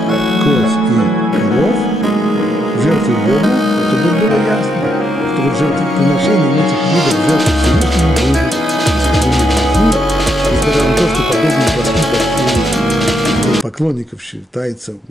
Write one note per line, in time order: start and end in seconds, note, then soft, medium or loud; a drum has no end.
0.00 1.30 E3 medium
0.00 1.34 E3 medium
0.00 1.30 F#3 medium
0.00 1.30 A3 medium
0.00 0.11 C#4 medium
0.00 0.07 E4 medium
0.00 0.08 F#4 medium
0.00 0.10 G#4 medium
0.00 0.11 A4 medium
0.00 0.13 C#5 medium
0.00 1.30 G#5 medium
0.07 0.59 E4 medium
0.07 0.60 F#4 medium
0.07 0.80 F#4 loud
0.07 0.60 G#4 medium
0.11 0.61 A4 medium
0.11 0.62 C#5 medium
0.61 0.94 E4 medium
0.61 0.95 F#4 medium
0.61 0.95 G#4 medium
0.61 0.96 A4 medium
0.61 0.96 C#5 medium
0.96 1.30 E4 medium
0.96 1.30 F#4 medium
0.96 1.30 G#4 medium
0.96 1.31 A4 medium
0.96 1.31 B4 medium
1.31 1.45 F#3 medium
1.31 1.47 G#3 medium
1.31 4.10 G#3 medium
1.31 1.48 A#3 medium
1.31 1.48 B3 medium
1.31 1.51 C#4 medium
1.31 1.49 D#4 medium
1.31 4.10 F#4 medium
1.31 4.10 A#4 medium
1.47 1.99 F#3 medium
1.47 2.00 G#3 medium
1.47 2.02 B3 medium
1.47 2.01 A#4 medium
1.51 2.01 B3 medium
1.51 2.02 D#4 medium
2.01 2.33 F#3 medium
2.01 2.35 G#3 medium
2.01 2.86 G#3 medium
2.01 2.36 A#3 medium
2.01 2.36 B3 medium
2.01 2.37 D#4 medium
2.35 2.86 F#3 medium
2.35 2.87 G#3 medium
2.35 2.88 A#3 medium
2.39 2.89 B3 medium
2.39 2.90 D#4 medium
2.87 3.40 F#3 medium
2.87 3.40 G#3 medium
2.87 3.09 G#3 medium
2.87 3.41 A#3 medium
2.92 3.42 B3 medium
2.92 3.43 D#4 medium
3.08 3.27 B3 medium
3.25 3.42 C#4 loud
3.42 3.75 F#3 medium
3.42 3.76 G#3 medium
3.42 3.76 A#3 medium
3.42 3.77 B3 medium
3.42 4.15 D#4 loud
3.42 3.77 D#4 medium
3.77 4.11 F#3 medium
3.77 4.12 G#3 medium
3.77 4.12 A#3 medium
3.77 4.13 B3 medium
3.77 4.13 D#4 medium
4.13 7.08 F#3 medium
4.13 4.30 C#4 medium
4.13 7.08 D#4 medium
4.13 7.08 F5 medium
4.13 7.08 C#6 medium
4.28 4.80 C#3 medium
4.28 5.02 C4 loud
4.28 4.81 D#4 medium
4.28 4.81 F4 medium
4.32 4.82 F#4 medium
4.32 4.83 A#4 medium
4.82 5.14 C#4 medium
4.82 5.15 D#4 medium
4.82 5.16 F4 medium
4.82 5.17 F#4 medium
4.82 5.17 A#4 medium
5.01 5.55 A#3 medium
5.15 5.67 C#4 medium
5.15 5.68 D#4 medium
5.15 5.69 F4 medium
5.20 5.70 F#4 medium
5.20 5.71 A#4 medium
5.54 5.71 C#4 medium
5.68 6.20 C#4 medium
5.68 6.72 C#4 medium
5.68 6.21 D#4 medium
5.68 6.22 F4 medium
5.73 6.23 F#4 medium
5.73 6.23 A#4 medium
6.22 6.56 C#4 medium
6.22 6.56 D#4 medium
6.22 6.57 F4 medium
6.22 6.57 F#4 medium
6.22 6.58 A#4 medium
6.41 reverse cymbal medium
6.57 6.91 C#4 medium
6.57 6.91 D#4 medium
6.57 6.92 F4 medium
6.57 6.92 F#4 medium
6.57 6.93 G#4 medium
6.92 7.08 C#4 medium
6.92 7.09 D#4 medium
6.92 7.09 F4 medium
6.92 7.13 F4 medium
6.92 7.10 F#4 medium
6.92 7.10 A#4 medium
7.08 7.60 B3 medium
7.08 7.61 C#4 medium
7.08 7.81 D#4 loud
7.08 7.62 D#4 medium
7.08 9.89 B4 medium
7.08 9.89 D#6 medium
7.08 kick medium
7.08 closed hi-hat medium
7.13 7.63 E3 medium
7.13 7.64 G#4 medium
7.29 closed hi-hat medium
7.39 snare soft
7.46 7.72 C#2 medium
7.46 kick medium
7.46 snare loud
7.46 closed hi-hat medium
7.57 snare soft
7.62 7.94 B3 medium
7.62 7.96 C#4 medium
7.62 7.97 D#4 medium
7.62 7.98 E4 medium
7.62 7.98 G#4 medium
7.62 snare medium
7.62 closed hi-hat medium
7.73 8.42 C#2 medium
7.81 8.30 B3 medium
7.81 kick loud
7.81 closed hi-hat medium
7.81 open hi-hat medium
7.91 snare soft
7.96 8.47 B3 medium
7.96 8.48 C#4 medium
7.96 8.50 D#4 medium
7.96 closed hi-hat medium
8.01 8.51 E4 medium
8.01 8.51 G#4 medium
8.16 kick loud
8.16 snare loud
8.16 closed hi-hat medium
8.25 closed hi-hat soft
8.34 8.51 E4 loud
8.34 closed hi-hat medium
8.48 9.01 B3 medium
8.48 9.02 C#4 medium
8.48 9.23 D#4 loud
8.48 9.02 D#4 medium
8.48 kick medium
8.48 closed hi-hat medium
8.53 9.03 E3 medium
8.53 9.04 G#4 medium
8.69 closed hi-hat medium
8.79 snare soft
8.86 9.12 C#2 loud
8.86 kick loud
8.86 snare loud
8.86 closed hi-hat medium
8.96 snare soft
9.03 9.35 B3 medium
9.03 9.36 C#4 medium
9.03 9.37 D#4 medium
9.03 9.38 E4 medium
9.03 9.38 G#4 medium
9.03 closed hi-hat medium
9.13 9.73 C#2 loud
9.13 snare medium
9.21 9.76 B3 loud
9.21 kick loud
9.21 closed hi-hat medium
9.31 snare medium
9.36 9.89 B3 medium
9.36 9.89 C#4 medium
9.36 9.90 D#4 medium
9.36 closed hi-hat medium
9.41 9.87 E4 medium
9.41 9.90 G#4 medium
9.49 snare soft
9.57 kick loud
9.57 snare loud
9.57 closed hi-hat medium
9.74 10.26 F#1 loud
9.74 9.91 D#4 loud
9.74 closed hi-hat medium
9.89 12.53 A3 medium
9.89 10.64 C#4 loud
9.89 10.41 E4 medium
9.89 10.42 F#4 medium
9.89 10.43 G#4 medium
9.89 12.53 G#5 medium
9.89 12.53 E6 medium
9.89 kick medium
9.89 closed hi-hat medium
9.94 10.44 A4 medium
9.94 10.44 C#5 medium
10.10 closed hi-hat medium
10.19 snare soft
10.26 10.53 F#1 loud
10.26 kick loud
10.26 snare loud
10.26 closed hi-hat medium
10.36 snare soft
10.43 10.75 E4 medium
10.43 10.77 F#4 medium
10.43 10.78 G#4 medium
10.43 10.78 A4 medium
10.43 10.79 C#5 medium
10.43 closed hi-hat medium
10.54 11.23 F#1 loud
10.62 11.16 A3 loud
10.62 kick medium
10.62 closed hi-hat medium
10.62 open hi-hat medium
10.72 snare soft
10.77 11.28 E4 medium
10.77 11.29 F#4 medium
10.77 11.30 G#4 medium
10.77 closed hi-hat medium
10.81 11.31 A4 medium
10.81 11.32 C#5 medium
10.97 kick loud
10.97 snare loud
10.97 closed hi-hat medium
11.08 closed hi-hat soft
11.15 11.34 F#4 loud
11.15 closed hi-hat medium
11.29 11.82 E4 medium
11.29 11.76 E4 loud
11.29 11.82 F#4 medium
11.29 11.83 G#4 medium
11.29 kick medium
11.29 closed hi-hat medium
11.34 11.84 A4 medium
11.34 11.85 C#5 medium
11.50 closed hi-hat medium
11.59 snare soft
11.67 11.93 F#1 loud
11.67 kick loud
11.67 snare loud
11.67 closed hi-hat medium
11.77 snare soft
11.84 12.17 E4 medium
11.84 12.18 F#4 medium
11.84 12.18 G#4 medium
11.84 12.19 A4 medium
11.84 12.19 C#5 medium
11.84 snare soft
11.84 closed hi-hat medium
11.94 12.54 F#1 medium
11.94 snare medium
12.02 12.57 C#4 loud
12.02 kick loud
12.02 closed hi-hat medium
12.13 snare medium
12.19 12.54 E4 medium
12.19 12.54 F#4 medium
12.19 12.54 G#4 medium
12.19 12.55 A4 medium
12.19 12.55 C#5 medium
12.19 snare loud
12.19 closed hi-hat medium
12.30 snare soft
12.37 kick loud
12.37 snare soft
12.37 closed hi-hat medium
12.47 snare loud
12.47 closed hi-hat medium
12.55 13.07 G#1 loud
12.55 12.74 B3 medium
12.55 13.61 F#5 medium
12.55 13.61 G#5 medium
12.55 13.61 A#5 medium
12.55 snare soft
12.55 closed hi-hat medium
12.64 snare soft
12.64 closed hi-hat medium
12.70 13.22 F#3 medium
12.70 13.23 G#3 medium
12.70 13.24 A#3 medium
12.70 13.45 A#3 loud
12.70 kick loud
12.70 closed hi-hat medium
12.70 riser medium
12.74 13.24 B2 medium
12.74 13.25 D#4 medium
12.90 closed hi-hat medium
13.00 snare soft
13.08 13.33 G#1 loud
13.08 kick loud
13.08 snare loud
13.08 closed hi-hat medium
13.17 snare soft
13.24 13.38 F#3 medium
13.24 13.40 G#3 medium
13.24 13.41 A#3 medium
13.24 13.42 B3 medium
13.24 13.42 D#4 medium
13.24 snare medium
13.24 closed hi-hat medium
13.35 13.61 G#1 loud
13.40 13.61 F#3 medium
13.40 13.61 G#3 medium
13.40 13.61 A#3 medium
13.40 kick loud
13.40 closed hi-hat medium
13.40 open hi-hat medium
13.45 13.61 B3 medium
13.45 13.61 D#4 medium
13.53 snare soft